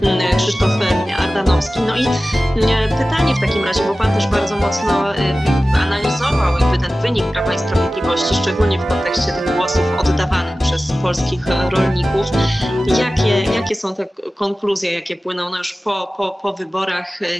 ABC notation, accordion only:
X:1
M:4/4
L:1/8
Q:"Swing" 1/4=210
K:Am
V:1 name="Accordion"
z8 | z8 | z8 | z8 |
z8 | z8 | z3 [EAce] [Dd] [CGAc]2 [E^GBe]- | [E^GBe] [FBdf] [EGBe] [DGBd]2 [FBdf]2 [Aa] |
[Gg] [Fcdf]2 [Adfa]3 z2 | z8 | e f g a g B e g | a b _b a ^g =b ^c' a |]